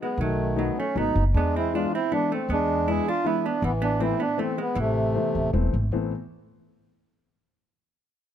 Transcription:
0.01 0.19 G#3 medium
0.01 0.20 B3 medium
0.18 0.68 B1 medium
0.18 0.73 D#3 medium
0.18 0.55 F#3 medium
0.18 0.59 A3 medium
0.56 0.76 F#3 medium
0.56 0.77 A3 medium
0.56 0.77 B3 medium
0.56 0.78 B3 medium
0.56 0.77 D#4 medium
0.78 0.96 A3 medium
0.78 0.97 C#4 medium
0.95 1.14 G#1 medium
0.95 1.15 F#3 medium
0.95 1.15 A3 medium
0.95 1.15 B3 soft
0.95 1.24 B3 medium
0.95 1.15 D#4 medium
0.95 1.24 D#4 medium
1.15 1.32 F#1 medium
1.34 1.84 E2 medium
1.34 1.88 G#3 medium
1.34 1.54 B3 medium
1.34 1.55 D4 medium
1.56 1.73 C4 medium
1.56 1.74 E4 medium
1.73 1.93 E3 medium
1.73 1.93 G#3 medium
1.73 1.93 B3 medium
1.73 1.93 D4 medium
1.73 1.92 D4 medium
1.73 1.92 F4 medium
1.94 2.11 C4 medium
1.94 2.12 E4 medium
2.11 2.31 E3 medium
2.11 2.31 G#3 soft
2.11 2.30 B3 medium
2.11 2.31 B3 medium
2.11 2.31 D4 medium
2.11 2.32 D4 medium
2.32 2.49 A3 medium
2.32 2.51 C4 medium
2.49 2.98 E2 medium
2.49 3.03 G#3 medium
2.49 2.85 B3 medium
2.53 2.90 D4 loud
2.87 3.07 E3 medium
2.87 3.07 G#3 medium
2.87 3.07 B3 medium
2.87 3.07 D4 medium
2.87 3.06 E4 medium
2.87 3.08 G#4 medium
3.08 3.25 D4 medium
3.08 3.26 F4 loud
3.24 3.44 E3 medium
3.24 3.44 G#3 medium
3.24 3.44 B3 medium
3.24 3.44 D4 medium
3.24 3.46 E4 loud
3.44 3.62 B3 medium
3.44 3.63 D4 medium
3.62 4.11 A1 medium
3.62 4.15 E3 medium
3.62 3.69 E3 medium
3.62 3.72 B3 loud
3.82 3.99 B3 medium
3.82 4.01 D4 medium
4.00 4.20 E3 medium
4.00 4.20 A3 medium
4.00 4.20 B3 medium
4.00 4.20 C4 medium
4.00 4.18 C4 medium
4.00 4.22 E4 medium
4.20 4.37 B3 medium
4.20 4.39 D4 medium
4.37 4.58 E3 medium
4.37 4.57 A3 medium
4.37 4.57 B3 medium
4.37 4.58 C4 medium
4.42 4.60 C4 medium
4.58 4.75 G#3 medium
4.58 4.79 B3 medium
4.75 5.14 A1 medium
4.75 5.50 C3 medium
4.75 5.49 E3 medium
4.75 5.51 A3 loud
5.15 5.35 E3 medium
5.15 5.35 A3 medium
5.15 5.35 B3 medium
5.15 5.35 C4 medium
5.35 5.52 D1 medium
5.53 5.71 E1 medium
5.53 5.73 E3 medium
5.53 5.73 A3 medium
5.53 5.73 B3 medium
5.53 5.73 C4 medium
5.73 5.90 G#1 medium
5.92 6.10 A1 medium
5.92 6.11 E3 medium
5.92 6.11 A3 medium
5.92 6.11 B3 medium
5.92 6.11 C4 medium

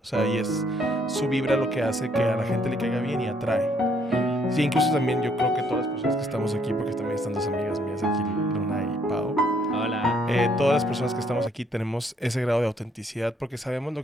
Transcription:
0.14 2.12 G#2 soft
0.14 0.78 B4 medium
0.49 1.79 D#3 soft
0.80 1.82 B3 soft
0.80 1.46 D#5 medium
1.16 2.13 G#4 soft
1.47 2.14 D#4 soft
1.47 2.17 D#5 medium
1.84 2.15 B3 soft
2.14 4.08 A#2 soft
2.14 3.46 C#5 medium
2.49 3.76 F#3 soft
2.81 3.78 A#3 soft
3.13 4.09 F#4 soft
3.47 4.10 C#4 soft
3.47 3.78 C#5 soft
3.79 4.11 A#3 soft
3.79 4.10 F#5 soft
4.12 6.01 B2 medium
4.12 4.72 D#5 medium
4.44 5.68 F#3 soft
4.75 5.71 D#4 soft
4.75 5.38 F#5 medium
5.07 6.01 G#4 soft
5.39 6.03 F#4 soft
5.39 6.06 F#5 medium
5.72 6.04 D#4 soft
6.04 7.99 C#3 soft
6.04 7.65 E5 medium
6.38 7.66 G#3 soft
6.70 7.68 E4 soft
7.04 8.01 B4 soft
7.36 8.01 G#4 soft
7.36 7.51 G#5 soft
7.53 8.00 D#5 soft
7.70 8.03 E4 soft
8.02 9.99 G#2 soft
8.02 9.41 G#5 medium
8.37 9.66 D#3 soft
8.70 9.68 B3 soft
9.03 10.00 G#4 soft
9.37 10.01 D#4 soft
9.37 10.00 B5 medium
9.70 10.02 B3 soft
10.03 11.47 A#2 medium
10.03 10.37 A#5 medium
10.35 11.47 F#3 soft
10.35 10.71 G#5 medium
10.68 11.47 A#3 soft
10.68 11.47 F#5 medium
11.02 11.47 F#4 soft
11.34 11.47 C#4 soft

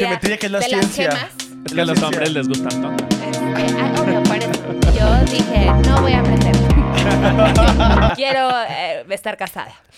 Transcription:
0.25 6.45 C4 medium
0.25 kick loud
0.25 closed hi-hat medium
0.41 closed hi-hat medium
0.82 snare loud
0.82 closed hi-hat medium
1.03 8.09 F4 medium
1.11 closed hi-hat medium
1.40 closed hi-hat medium
1.68 8.09 A#4 medium
1.68 closed hi-hat medium
1.97 snare loud
1.97 closed hi-hat medium
2.13 kick loud
2.13 closed hi-hat medium
2.26 closed hi-hat medium
2.32 8.09 D#5 medium
2.54 4.80 C3 medium
2.54 4.80 A#3 medium
2.54 4.80 D#4 medium
2.54 closed hi-hat medium
2.70 closed hi-hat medium
2.99 kick loud
3.11 snare loud
3.11 closed hi-hat medium
3.33 closed hi-hat medium
3.68 closed hi-hat medium
3.97 closed hi-hat medium
4.25 snare loud
4.25 closed hi-hat medium
4.41 closed hi-hat medium
4.54 kick loud
4.54 closed hi-hat medium
4.82 4.96 C2 medium
4.82 8.09 C3 medium
4.82 8.09 A#3 medium
4.82 8.09 D#4 medium
4.82 kick loud
4.82 closed hi-hat medium
4.82 crash medium
4.99 5.25 A#1 medium
5.27 closed hi-hat medium
5.30 closed hi-hat medium
5.35 closed hi-hat soft
5.39 snare loud
5.39 closed hi-hat medium
5.56 5.95 C2 loud
5.68 5.90 C4 medium
5.68 5.90 D#4 medium
5.68 5.90 G4 medium
5.68 5.90 A#4 medium
5.84 closed hi-hat medium
5.96 6.10 F2 medium
5.96 7.93 C4 medium
5.96 7.94 D#4 medium
5.96 7.94 G4 medium
5.96 7.93 A#4 medium
5.96 closed hi-hat medium
6.13 6.23 C2 medium
6.25 6.67 C2 medium
6.25 snare soft
6.41 snare medium
6.41 closed hi-hat medium
6.54 snare loud
6.54 closed hi-hat medium
6.70 7.53 C2 medium
6.70 kick loud
6.98 closed hi-hat medium
7.11 closed hi-hat medium
7.55 7.82 C2 medium
7.55 kick loud
7.55 closed hi-hat medium
7.68 snare loud
7.68 closed hi-hat medium
7.84 8.09 C2 medium
7.96 8.09 C4 medium
7.96 8.09 D#4 medium
7.96 8.09 G4 medium
7.96 8.09 A#4 loud

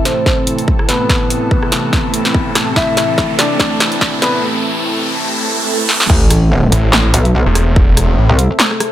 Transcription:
0.00 6.06 A2 medium
0.00 6.06 C3 medium
0.00 6.06 E3 medium
0.00 4.43 A3 medium
0.00 4.43 A4 medium
0.00 6.06 A4 medium
0.00 4.43 E5 loud
0.00 riser medium
0.05 0.81 C4 medium
0.05 0.81 C5 medium
0.05 3.19 A5 medium
0.05 snare medium
0.05 closed hi-hat medium
0.26 kick loud
0.26 snare medium
0.47 closed hi-hat medium
0.58 closed hi-hat soft
0.68 kick loud
0.79 cross-stick medium
0.89 2.69 B3 medium
0.89 2.69 B4 medium
0.89 snare medium
0.89 closed hi-hat medium
1.09 kick medium
1.09 snare medium
1.30 closed hi-hat medium
1.51 kick medium
1.63 cross-stick medium
1.72 snare medium
1.72 closed hi-hat medium
1.93 kick loud
1.93 snare medium
2.14 closed hi-hat medium
2.25 snare medium
2.25 closed hi-hat soft
2.35 kick loud
2.55 cross-stick medium
2.55 snare medium
2.55 closed hi-hat medium
2.76 3.31 E4 medium
2.76 3.31 E5 loud
2.76 kick loud
2.76 snare medium
2.97 snare medium
2.97 closed hi-hat medium
3.18 kick medium
3.18 snare medium
3.39 4.15 D4 medium
3.39 4.15 D5 medium
3.39 snare medium
3.39 closed hi-hat medium
3.60 kick loud
3.60 snare medium
3.80 snare medium
3.80 closed hi-hat medium
3.92 closed hi-hat soft
4.01 kick loud
4.01 snare medium
4.22 4.43 B3 medium
4.22 4.43 B4 medium
4.22 snare medium
4.22 closed hi-hat medium
5.26 swell medium
5.89 snare medium
6.00 snare medium
6.10 6.71 A1 medium
6.10 8.91 A3 medium
6.10 8.91 C4 medium
6.10 8.91 A4 medium
6.10 8.91 C5 medium
6.10 8.91 E5 medium
6.10 kick loud
6.10 crash loud
6.10 sub drop medium
6.30 8.91 A4 loud
6.30 cross-stick medium
6.30 closed hi-hat medium
6.72 7.12 A1 loud
6.72 closed hi-hat medium
6.82 8.91 E5 medium
6.93 snare loud
6.93 clap loud
7.14 7.44 B1 medium
7.14 closed hi-hat medium
7.25 closed hi-hat soft
7.46 7.86 E1 loud
7.55 cross-stick medium
7.55 closed hi-hat medium
7.76 kick loud
7.88 8.16 E1 loud
7.97 cross-stick medium
7.97 closed hi-hat medium
8.18 8.27 A1 loud
8.29 8.48 C2 loud
8.39 closed hi-hat medium
8.60 snare loud
8.60 clap loud
8.71 cross-stick medium
8.80 cross-stick medium
8.80 closed hi-hat medium

